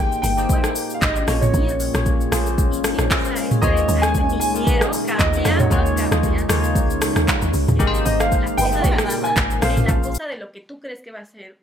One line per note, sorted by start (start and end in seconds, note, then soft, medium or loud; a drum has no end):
0.00 0.17 G#1 loud
0.00 3.58 A#2 medium
0.00 0.18 A#3 medium
0.00 1.26 A#3 medium
0.00 0.18 D#4 medium
0.00 0.19 G4 medium
0.00 0.19 G#4 medium
0.00 0.19 C5 loud
0.00 0.21 G5 loud
0.00 1.26 G5 medium
0.12 shaker soft
0.22 0.46 G1 medium
0.22 0.91 G5 loud
0.22 open hi-hat medium
0.22 shaker loud
0.37 1.10 A#3 medium
0.37 1.10 D#4 medium
0.37 1.10 G4 medium
0.37 1.11 G#4 medium
0.37 1.11 C5 medium
0.37 shaker medium
0.49 kick loud
0.49 shaker medium
0.64 cross-stick medium
0.64 shaker medium
0.75 open hi-hat medium
0.75 shaker loud
0.90 shaker medium
0.94 1.01 F5 medium
1.01 1.25 G#1 medium
1.01 1.43 D#5 medium
1.01 kick loud
1.01 clap medium
1.01 shaker medium
1.16 shaker medium
1.27 1.51 A#1 loud
1.27 7.76 G#3 medium
1.27 1.79 A#3 medium
1.27 3.60 C#4 medium
1.27 1.80 C#4 medium
1.27 1.80 F4 medium
1.27 1.80 G#4 medium
1.27 1.81 C#5 medium
1.27 cross-stick medium
1.27 open hi-hat soft
1.27 shaker medium
1.41 2.42 C#5 medium
1.41 mid tom medium
1.41 shaker medium
1.54 1.90 A#1 loud
1.54 kick loud
1.54 shaker medium
1.69 shaker medium
1.80 open hi-hat medium
1.80 shaker medium
1.93 2.28 A#1 loud
1.93 2.25 A#3 medium
1.93 2.25 C#4 medium
1.93 2.25 F4 medium
1.93 2.25 G#4 medium
1.93 2.26 C#5 medium
1.93 cross-stick medium
1.93 shaker medium
2.06 kick loud
2.06 shaker medium
2.21 shaker soft
2.31 2.60 A#1 loud
2.31 3.16 A#3 medium
2.31 3.16 C#4 medium
2.31 3.16 F4 medium
2.31 3.11 G#4 medium
2.31 3.11 C5 loud
2.31 cross-stick loud
2.31 open hi-hat medium
2.31 shaker loud
2.46 shaker medium
2.58 2.94 G#1 loud
2.58 kick loud
2.58 shaker medium
2.73 shaker medium
2.84 cross-stick loud
2.84 open hi-hat medium
2.84 shaker loud
2.99 3.09 A#1 medium
2.99 cross-stick medium
2.99 shaker medium
3.10 3.24 D#5 medium
3.10 3.24 G#5 medium
3.10 kick loud
3.10 clap loud
3.10 shaker medium
3.24 3.50 C5 medium
3.24 3.50 F5 medium
3.24 shaker medium
3.36 open hi-hat soft
3.36 shaker medium
3.51 3.62 G#4 medium
3.51 3.62 C#5 medium
3.51 mid tom medium
3.51 shaker medium
3.62 3.86 D#2 loud
3.62 7.76 C#3 medium
3.62 4.36 A#3 loud
3.62 4.36 D#4 medium
3.62 7.76 D#4 medium
3.62 4.36 F4 medium
3.62 4.36 G#4 medium
3.62 4.37 C#5 loud
3.62 4.04 D#5 loud
3.62 kick loud
3.62 shaker medium
3.77 shaker medium
3.89 4.42 D#2 loud
3.89 open hi-hat soft
3.89 shaker medium
4.02 4.38 G#5 loud
4.02 cross-stick medium
4.02 shaker medium
4.15 kick loud
4.15 shaker medium
4.29 shaker soft
4.40 4.64 C#2 medium
4.40 5.14 G#5 loud
4.40 open hi-hat medium
4.40 shaker loud
4.54 5.27 A#3 medium
4.54 5.27 D#4 medium
4.54 5.28 F4 medium
4.54 5.28 G#4 medium
4.54 5.28 A#4 medium
4.54 shaker medium
4.67 kick loud
4.67 shaker medium
4.81 cross-stick medium
4.81 shaker medium
4.93 open hi-hat medium
4.93 shaker loud
5.08 shaker medium
5.18 5.42 D#2 loud
5.18 5.60 D#5 medium
5.18 kick medium
5.18 clap medium
5.18 shaker medium
5.33 shaker medium
5.44 5.68 F2 loud
5.44 5.66 A#3 medium
5.44 5.66 D#4 medium
5.44 5.67 F4 medium
5.44 5.67 G#4 medium
5.44 5.67 C#5 medium
5.44 cross-stick medium
5.44 open hi-hat medium
5.44 shaker medium
5.59 6.60 C#5 medium
5.59 mid tom medium
5.59 shaker medium
5.70 6.07 D#2 loud
5.70 6.02 A#3 loud
5.70 6.03 D#4 medium
5.70 6.03 F4 medium
5.70 6.03 G#4 medium
5.70 6.03 C#5 loud
5.70 kick loud
5.70 shaker medium
5.86 shaker medium
5.97 open hi-hat medium
5.97 shaker medium
6.11 6.45 D#2 loud
6.11 6.42 A#3 medium
6.11 6.42 D#4 medium
6.11 6.42 F4 medium
6.11 6.43 G#4 medium
6.11 6.43 D#5 medium
6.11 cross-stick medium
6.11 shaker medium
6.23 kick loud
6.23 shaker medium
6.38 shaker soft
6.48 6.77 D#2 loud
6.48 7.33 A#3 loud
6.48 7.33 D#4 medium
6.48 7.33 F4 medium
6.48 7.34 G#4 medium
6.48 7.34 C#5 loud
6.48 cross-stick loud
6.48 open hi-hat medium
6.48 shaker loud
6.64 shaker medium
6.75 7.11 C#2 loud
6.75 kick loud
6.75 shaker medium
6.90 shaker medium
7.02 cross-stick loud
7.02 open hi-hat medium
7.02 shaker loud
7.16 7.26 D#2 medium
7.16 cross-stick medium
7.16 shaker medium
7.28 kick loud
7.28 clap medium
7.28 shaker medium
7.42 7.52 D#2 medium
7.42 shaker medium
7.53 7.66 C#2 loud
7.53 open hi-hat soft
7.53 shaker medium
7.68 7.79 D#2 medium
7.68 mid tom medium
7.68 shaker medium
7.79 8.03 G#1 loud
7.79 10.19 A#2 medium
7.79 8.53 A#3 loud
7.79 9.61 A#3 medium
7.79 8.53 D#4 loud
7.79 8.53 G4 loud
7.79 8.54 G#4 loud
7.79 9.61 A#4 medium
7.79 7.87 A#4 loud
7.79 kick loud
7.79 shaker medium
7.87 8.57 C5 loud
7.94 shaker medium
8.05 8.52 G#1 loud
8.05 8.19 D#5 medium
8.05 open hi-hat medium
8.05 shaker medium
8.20 8.59 F5 loud
8.20 cross-stick medium
8.20 shaker medium
8.32 kick medium
8.32 shaker medium
8.47 shaker soft
8.57 8.81 G1 medium
8.57 9.26 G5 loud
8.57 open hi-hat medium
8.57 shaker loud
8.72 9.45 A#3 medium
8.72 9.45 D#4 medium
8.72 9.45 G4 medium
8.72 9.45 G#4 medium
8.72 9.46 A#4 medium
8.72 shaker medium
8.84 kick loud
8.84 shaker medium
8.98 cross-stick loud
8.98 shaker medium
9.10 open hi-hat medium
9.10 shaker loud
9.24 9.63 G#5 loud
9.24 shaker medium
9.36 9.60 G#1 medium
9.36 kick loud
9.36 clap loud
9.36 shaker medium
9.50 shaker medium
9.61 9.85 A#1 loud
9.61 10.19 G#3 medium
9.61 10.14 A#3 medium
9.61 9.69 C4 medium
9.61 10.19 C#4 medium
9.61 10.15 F4 medium
9.61 10.15 G#4 medium
9.61 10.15 C5 medium
9.61 10.19 F5 medium
9.61 cross-stick medium
9.61 open hi-hat soft
9.61 shaker medium
9.68 10.17 C#4 medium
9.77 mid tom medium
9.77 shaker medium
9.88 10.19 A#1 loud
9.88 kick loud
9.88 shaker medium
10.03 shaker medium
10.15 open hi-hat medium
10.15 shaker medium